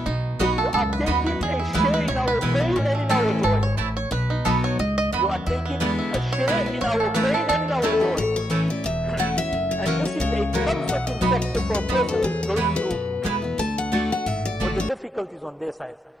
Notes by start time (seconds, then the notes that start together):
Already playing: B3
0.06 B1 B2 D#4
0.39 B1 F#3 B3 D#4 F#4 D#5 B5
0.58 D#4 F#4 A4
0.73 C#2 F#2 A4
0.93 B4
1.06 D#2 F#3 B3 D#4 F#4 D#5 B5
1.26 B4
1.41 E2 G#4
1.59 E4
1.73 D2 E3 G#3 B3 E4 B4 G#5
1.94 B4
2.08 C#2 B2 C#5
2.28 B4
2.41 B1 E3 G#3 B3 E4 B4 G#5
2.60 B3 E4
2.76 A1 A2 C#4
2.95 A3
3.09 E3 A3 C#4 E4 A4 C#5 A5
3.29 C#4
3.43 G#1 G#2 A4
3.63 C#5
3.77 A1 A2 A3 E4 C#5 A5
3.97 C#5
4.11 B1 B2 B4
4.30 D#4
4.45 B1 F#3 B3 D#4 F#4 A4 D#5 B5
4.64 C#5
4.79 C#2 G#2 D#5
4.98 D#5
5.12 D#2 F#2 B3 F#4 D#5 B5
5.31 B3
5.46 E2 E4
5.65 B3
5.80 D3 G#3 B3 D4 E4 D5 G#5
5.99 E4
6.14 B1 B2 B3
6.33 C#5
6.48 D3 G#3 B3 E4 B4 D5 G#5
6.66 B3 E4
6.81 A1 A2 C#5
7.00 A4
7.14 E3 A3 C#4 E4 B4 C#5 A5
7.34 C#4 E4 A4
7.49 E2 A4
7.68 A3
7.82 E3 A3 C#4 E4 A4 C#5 A5
8.01 A3 C#4 E4
8.17 A1 A2 C#5
8.36 C#5
8.50 E3 A3 C#4 E4 C#5 A5
8.68 C#4 E4 D5
8.84 E1 E2 E5
9.17 E3 A3 C#4 E4 C#5 F#5 A5
9.37 C#4 E4 E5
9.52 F#1 F#2
9.71 C#5
9.86 E3 A#3 C#4 E4 F#4 A#4 C#5 F#5
10.04 C#4 F#4 C#5
10.20 C#2 C#3 C#5
10.53 E3 A#3 C#4 E4 F#4 A#4 C#5 F#5
10.87 B1 B2 F#5
11.07 D#5
11.21 B1 F#3 B3 D#4 F#4 D#5 B5
11.39 D#4 F#4 D#5
11.55 C#2 F#2 C#5
11.75 B4
11.89 D#2 F#3 B3 D#4 F#4 D#5 B5
12.09 A4
12.22 E2 G#4
12.43 C#5
12.56 E3 G#3 B3 E4 B4 G#5
12.75 B3 E4 B4
12.91 F#2 B2
13.23 E2 E3 G#3 B3 E4 B4 G#5
13.42 B3 E4
13.58 D2 D3 A5
13.78 F#5
13.92 D3 A3 D4 F#4 D5 A5
14.10 D4 F#4 F#5
14.26 G#1 A2 E5
14.45 D5
14.60 A1 D3 A3 D4 F#4 D5 A5
14.78 D4 F#4 C#5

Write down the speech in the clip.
That you are taking a share in our pain and in our joy. You are taking a share in our pain and in our joy. and this is a comforting factor for a person who's going through with the difficulties on their side.